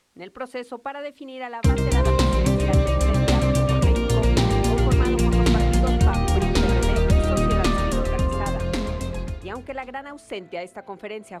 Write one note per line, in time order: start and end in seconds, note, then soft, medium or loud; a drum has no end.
1.64 1.75 C2 loud
1.64 3.80 D#3 medium
1.64 2.43 G3 medium
1.64 3.80 G3 medium
1.64 1.74 C4 loud
1.64 2.43 C4 medium
1.64 1.68 C4 medium
1.64 3.80 C4 medium
1.64 2.43 D4 medium
1.64 2.43 D#4 medium
1.64 2.43 G4 loud
1.64 3.80 G4 medium
1.64 1.91 A#4 loud
1.64 3.80 D5 medium
1.64 kick loud
1.64 closed hi-hat medium
1.78 1.88 C2 medium
1.78 1.88 D#4 medium
1.78 1.88 C5 medium
1.78 closed hi-hat soft
1.92 2.02 C2 loud
1.92 1.97 C4 medium
1.92 1.98 G4 loud
1.92 2.48 C5 loud
1.92 closed hi-hat medium
2.05 2.16 C2 medium
2.05 2.16 C4 loud
2.05 2.18 G4 loud
2.05 closed hi-hat soft
2.19 2.29 C2 loud
2.19 2.29 C4 medium
2.19 2.23 C5 medium
2.19 snare loud
2.19 closed hi-hat medium
2.32 2.43 A#1 medium
2.32 2.39 C4 medium
2.32 2.38 C5 medium
2.32 closed hi-hat soft
2.46 2.56 C2 loud
2.46 3.79 G3 medium
2.46 3.79 C4 medium
2.46 2.52 C4 loud
2.46 3.79 D4 medium
2.46 3.79 D#4 medium
2.46 2.53 G4 medium
2.46 3.79 G4 loud
2.46 3.84 D5 loud
2.46 closed hi-hat medium
2.60 2.70 C2 medium
2.60 2.67 D#4 medium
2.60 2.73 D5 loud
2.60 closed hi-hat soft
2.73 2.84 C2 loud
2.73 2.83 C4 loud
2.73 2.84 C4 loud
2.73 kick loud
2.73 closed hi-hat medium
2.87 2.97 C2 medium
2.87 2.94 D#4 loud
2.87 2.97 D#4 medium
2.87 closed hi-hat soft
3.01 3.11 C2 medium
3.01 3.08 C4 medium
3.01 3.07 C4 medium
3.01 closed hi-hat medium
3.14 3.25 C2 medium
3.14 3.25 C4 medium
3.14 3.27 G4 loud
3.14 closed hi-hat soft
3.28 3.38 C2 loud
3.28 3.38 C4 medium
3.28 3.32 C5 loud
3.28 snare loud
3.28 closed hi-hat medium
3.42 3.52 C2 medium
3.42 3.48 C4 medium
3.42 3.47 C5 medium
3.42 closed hi-hat soft
3.55 3.66 C2 medium
3.55 3.61 C4 loud
3.55 3.59 G4 medium
3.55 closed hi-hat medium
3.69 3.79 C2 medium
3.69 3.76 D#4 medium
3.69 3.82 D5 loud
3.69 closed hi-hat soft
3.82 3.93 A#1 loud
3.82 5.98 D3 medium
3.82 4.61 F3 medium
3.82 5.99 F3 medium
3.82 3.92 A#3 loud
3.82 4.61 A#3 medium
3.82 3.87 A#3 medium
3.82 5.99 A#3 medium
3.82 4.61 D4 medium
3.82 4.61 F4 medium
3.82 10.33 F4 medium
3.82 5.99 A#4 medium
3.82 4.37 A#4 loud
3.82 4.61 C5 medium
3.82 kick loud
3.82 closed hi-hat medium
3.96 4.06 A#1 medium
3.96 4.06 F4 medium
3.96 4.06 A#4 medium
3.96 closed hi-hat soft
4.10 4.20 A#1 medium
4.10 4.16 A#3 medium
4.10 4.17 F4 loud
4.10 closed hi-hat medium
4.23 4.34 A#1 medium
4.23 4.34 A#3 loud
4.23 4.36 A#4 loud
4.23 closed hi-hat soft
4.37 4.47 A#1 loud
4.37 4.47 A#3 medium
4.37 4.93 G4 medium
4.37 4.41 A#4 loud
4.37 snare loud
4.37 closed hi-hat medium
4.51 4.61 G#1 medium
4.51 4.58 A#3 medium
4.51 4.57 D5 medium
4.51 closed hi-hat soft
4.64 4.75 A#1 medium
4.64 4.80 F3 medium
4.64 4.70 A#3 loud
4.64 4.80 A#3 medium
4.64 4.80 D4 medium
4.64 4.80 F4 medium
4.64 4.71 F4 medium
4.64 4.80 A#4 medium
4.64 closed hi-hat medium
4.78 4.88 A#1 medium
4.78 4.85 D4 medium
4.78 4.91 F5 loud
4.78 closed hi-hat soft
4.92 5.02 A#1 loud
4.92 5.01 A#3 loud
4.92 5.02 A#3 loud
4.92 5.19 F4 loud
4.92 kick loud
4.92 closed hi-hat medium
5.05 5.16 A#1 medium
5.05 5.12 D4 loud
5.05 5.15 F4 medium
5.05 closed hi-hat soft
5.19 5.29 A#1 medium
5.19 5.26 A#3 medium
5.19 5.25 A#3 medium
5.19 5.97 F4 loud
5.19 closed hi-hat medium
5.32 5.43 A#1 medium
5.32 5.43 A#3 loud
5.32 5.45 A#4 loud
5.32 closed hi-hat soft
5.46 5.56 A#1 loud
5.46 5.56 A#3 medium
5.46 5.50 A#4 loud
5.46 snare loud
5.46 closed hi-hat medium
5.60 5.70 A#1 medium
5.60 5.67 A#3 medium
5.60 5.66 D5 medium
5.60 closed hi-hat soft
5.73 5.84 A#1 medium
5.73 5.79 A#3 loud
5.73 5.77 F4 medium
5.73 closed hi-hat medium
5.87 5.97 A#1 medium
5.87 5.94 D4 medium
5.87 6.00 F5 loud
5.87 closed hi-hat soft
6.01 6.11 D#1 loud
6.01 8.17 D#3 medium
6.01 6.79 G3 medium
6.01 8.17 G3 medium
6.01 6.79 A#3 medium
6.01 6.10 A#3 loud
6.01 8.17 A#3 medium
6.01 6.05 D#4 medium
6.01 6.79 D#4 medium
6.01 6.79 F4 medium
6.01 6.79 G4 loud
6.01 8.17 G4 medium
6.01 6.52 G4 loud
6.01 kick loud
6.01 closed hi-hat medium
6.14 6.25 D#1 medium
6.14 6.24 F4 medium
6.14 6.25 D#5 medium
6.14 closed hi-hat soft
6.28 6.38 D#1 medium
6.28 6.34 A#3 medium
6.28 6.35 A#4 loud
6.28 closed hi-hat medium
6.42 6.52 D#1 medium
6.42 6.52 D#4 loud
6.42 6.55 G4 loud
6.42 closed hi-hat soft
6.55 6.66 D#1 loud
6.55 6.65 A#3 medium
6.55 7.12 A#4 loud
6.55 6.59 D#5 medium
6.55 snare loud
6.55 closed hi-hat medium
6.69 6.79 A#1 medium
6.69 6.76 D#4 medium
6.69 6.75 A#4 medium
6.69 closed hi-hat soft
6.83 6.93 D#1 loud
6.83 8.16 G3 medium
6.83 6.88 A#3 loud
6.83 8.16 A#3 medium
6.83 8.16 D#4 medium
6.83 8.16 F4 medium
6.83 8.16 G4 loud
6.83 6.89 A#4 medium
6.83 closed hi-hat medium
6.96 7.07 D#1 medium
6.96 7.03 G4 medium
6.96 7.09 D#5 loud
6.96 closed hi-hat soft
7.10 7.20 D#1 loud
7.10 7.20 A#3 loud
7.10 7.20 D#4 loud
7.10 7.64 D#5 loud
7.10 kick loud
7.10 closed hi-hat medium
7.23 7.34 D#1 medium
7.23 7.33 F4 medium
7.23 7.30 G4 loud
7.23 closed hi-hat soft
7.37 7.47 D#1 medium
7.37 7.43 A#3 medium
7.37 7.44 D#4 medium
7.37 closed hi-hat medium
7.51 7.61 D#1 medium
7.51 7.61 D#4 loud
7.51 7.64 G4 loud
7.51 closed hi-hat soft
7.64 7.75 D#1 loud
7.64 7.74 A#3 medium
7.64 7.93 D5 loud
7.64 7.68 D#5 loud
7.64 snare loud
7.64 closed hi-hat medium
7.78 7.88 D#1 medium
7.78 7.85 D#4 medium
7.78 7.84 A#4 medium
7.78 closed hi-hat soft
7.92 8.02 D#1 medium
7.92 7.97 A#3 loud
7.92 7.96 A#4 medium
7.92 9.83 C5 loud
7.92 closed hi-hat medium
8.05 8.16 D#1 medium
8.05 8.12 G4 medium
8.05 8.18 D#5 loud
8.05 closed hi-hat soft
8.19 8.29 F1 loud
8.19 10.35 C3 medium
8.19 8.97 F3 medium
8.19 10.35 F3 medium
8.19 8.97 G#3 medium
8.19 10.35 G#3 medium
8.19 8.97 C4 medium
8.19 8.29 C4 loud
8.19 8.97 F4 medium
8.19 8.23 F4 medium
8.19 10.35 G#4 medium
8.19 8.97 A#4 medium
8.19 kick loud
8.19 closed hi-hat medium
8.33 8.43 F1 medium
8.33 8.42 G#4 medium
8.33 8.43 F5 medium
8.33 closed hi-hat soft
8.46 8.57 F1 medium
8.46 8.52 C4 medium
8.46 8.53 C5 loud
8.46 closed hi-hat medium
8.60 8.70 F1 medium
8.60 8.70 F4 loud
8.60 8.73 C5 loud
8.60 closed hi-hat soft
8.73 8.84 F1 loud
8.73 8.83 C4 medium
8.73 8.78 F5 medium
8.73 snare loud
8.73 closed hi-hat medium
8.87 8.97 D#1 medium
8.87 8.94 F4 medium
8.87 8.93 F5 medium
8.87 closed hi-hat soft
9.01 9.11 F1 loud
9.01 9.17 F3 medium
9.01 9.17 G#3 medium
9.01 9.07 C4 loud
9.01 9.17 C4 medium
9.01 9.17 F4 medium
9.01 9.17 G#4 medium
9.01 9.08 C5 medium
9.01 closed hi-hat medium
9.14 9.25 F1 medium
9.14 9.21 G#4 medium
9.14 9.27 G#5 loud
9.14 closed hi-hat soft
9.28 9.38 F1 loud
9.28 9.38 C4 loud
9.28 9.38 F4 loud
9.28 kick loud
9.28 closed hi-hat medium
9.42 9.52 F1 medium
9.42 9.51 G#4 medium
9.42 9.48 G#4 loud
9.42 closed hi-hat soft
9.55 9.66 F1 medium
9.55 9.61 C4 medium
9.55 9.62 F4 medium
9.55 closed hi-hat medium
9.69 9.79 F1 medium
9.69 10.34 F3 loud
9.69 10.34 G#3 medium
9.69 10.34 C4 medium
9.69 10.34 F4 medium
9.69 9.79 F4 loud
9.69 10.34 G#4 loud
9.69 9.82 C5 loud
9.69 closed hi-hat soft
9.82 9.93 F1 loud
9.82 9.92 C4 medium
9.82 9.87 F5 loud
9.82 snare loud
9.82 closed hi-hat medium
9.96 10.07 F1 medium
9.96 10.03 F4 medium
9.96 10.02 F5 medium
9.96 closed hi-hat soft
10.10 10.20 F1 loud
10.10 10.16 C4 loud
10.10 10.14 C5 medium
10.10 closed hi-hat medium
10.23 10.34 F1 medium
10.23 10.30 G#4 medium
10.23 10.36 G#5 loud
10.23 closed hi-hat soft